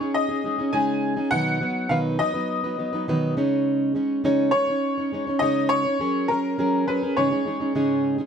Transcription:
Already playing: upright piano C#5
0.00 steel-string acoustic guitar C#4 D#4 G#4
0.14 upright piano D#5
0.29 steel-string acoustic guitar C#4 D#4 G#4
0.44 steel-string acoustic guitar G#3 C#4 D#4 G#4
0.58 steel-string acoustic guitar C#4 D#4 G#4
0.73 steel-string acoustic guitar C#3 G#3 C#4 D#4 G#4, upright piano G#5
1.17 steel-string acoustic guitar C#4 D#4 G#4
1.31 steel-string acoustic guitar B2 D#3 F#3 B3 D#4 B4, upright piano F#5
1.60 steel-string acoustic guitar F#3 B3 D#4 B4
1.89 steel-string acoustic guitar B2 D#3 F#3 B3 D#4 B4, upright piano F5
2.19 steel-string acoustic guitar F#3 B3 D#4 B4, upright piano D#5
2.34 steel-string acoustic guitar F#3 B3 D#4 B4
2.64 steel-string acoustic guitar F#3 B3 D#4 B4
2.79 steel-string acoustic guitar F#3 B3 D#4 B4
2.93 steel-string acoustic guitar F#3 B3 D#4 B4
3.08 steel-string acoustic guitar B2 D#3 F#3 B3 D#4 B4
3.37 steel-string acoustic guitar C#3 G#3 C#4 D#4 C#5
3.95 steel-string acoustic guitar G#3 C#4 D#4 C#5
4.24 steel-string acoustic guitar C#3 G#3 C#4 D#4 C#5
4.51 steel-string acoustic guitar G#3 C#4 D#4, upright piano C#5
4.55 steel-string acoustic guitar C#5
4.68 steel-string acoustic guitar C#4 D#4 C#5
4.98 steel-string acoustic guitar C#4 D#4 C#5
5.12 steel-string acoustic guitar G#3 C#4 D#4 C#5
5.27 steel-string acoustic guitar C#4 D#4 C#5
5.39 steel-string acoustic guitar C#3 G#3 C#4 D#4 C#5, upright piano D#5
5.69 upright piano C#5
5.85 steel-string acoustic guitar C#4 D#4 C#5
6.00 steel-string acoustic guitar F#3 C#4 G#4 A#4
6.28 steel-string acoustic guitar F#3 C#4 G#4 A#4, upright piano A#4
6.58 steel-string acoustic guitar F#3 C#4 G#4 A#4
6.87 steel-string acoustic guitar F#3 C#4 G#4 A#4, upright piano B4
7.03 steel-string acoustic guitar C#4 G#4 A#4
7.17 steel-string acoustic guitar G#2 C#3 G#3 C#4 D#4 G#4, upright piano C#5
7.31 steel-string acoustic guitar G#3 C#4 D#4 G#4
7.45 steel-string acoustic guitar G#3 C#4 D#4 G#4
7.60 steel-string acoustic guitar G#3 C#4 D#4 G#4
7.75 steel-string acoustic guitar G#2 C#3 G#3 C#4 D#4 G#4
8.18 steel-string acoustic guitar G#3 C#4 D#4 G#4

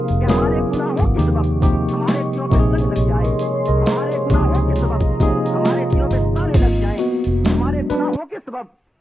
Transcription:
Already playing: tine electric piano C3 F3 A#3 D#4 G#4, ambient pad A#4 F5
0.08 fingered electric bass F1, closed hi-hat
0.27 fingered electric bass E1, tine electric piano C#3 F#3 B3 E4 G#4, snare, closed hi-hat
0.73 muted fingered electric bass stroke, closed hi-hat
0.97 fingered electric bass G#1, kick, closed hi-hat
1.15 fingered electric bass D#2, tine electric piano C3 F3 A#3 D#4 G4, ambient pad G4 D#5 C#6, closed hi-hat
1.20 snare
1.44 closed hi-hat
1.60 tine electric piano C3 F3 A#3 D#4 G4, kick, closed hi-hat
1.89 closed hi-hat
2.08 snare, closed hi-hat
2.33 closed hi-hat
2.50 fingered electric bass A#1, tine electric piano C3 F3 A#3 D#4 G4, ambient pad G#4 C#5 C6, kick, closed hi-hat
2.59 tine electric piano G#4
2.78 closed hi-hat
2.96 fingered electric bass A#1, closed hi-hat
3.23 tine electric piano A#4 D#5, closed hi-hat
3.39 tine electric piano G#4 C#5, closed hi-hat
3.66 fingered electric bass C2, tine electric piano A#4 D#5, closed hi-hat
3.86 tine electric piano C5 F5, snare, closed hi-hat
4.12 tine electric piano G#4 C#5, closed hi-hat
4.30 fingered electric bass C#2, tine electric piano C3 F3 A#3 D#4, ambient pad F4 D#5 A#5, kick, closed hi-hat
4.34 tine electric piano G#4
4.55 closed hi-hat
4.76 snare, closed hi-hat
5.00 kick, closed hi-hat
5.20 tine electric piano C3 F3 A#3 D#4 G#4, kick, closed hi-hat
5.46 closed hi-hat
5.65 snare, closed hi-hat
5.90 kick, closed hi-hat
6.11 fingered electric bass G1, snare, closed hi-hat
6.36 closed hi-hat
6.54 fingered electric bass G#1, tine electric piano A#3 C4 F4, kick, closed hi-hat, crash
6.98 tine electric piano B3 F#4, closed hi-hat
7.24 fingered electric bass F1, closed hi-hat
7.44 fingered electric bass E1, tine electric piano F#3 G#3 D4, snare, closed hi-hat
7.90 tine electric piano D4 B4, muted fingered electric bass stroke, closed hi-hat
8.13 closed hi-hat

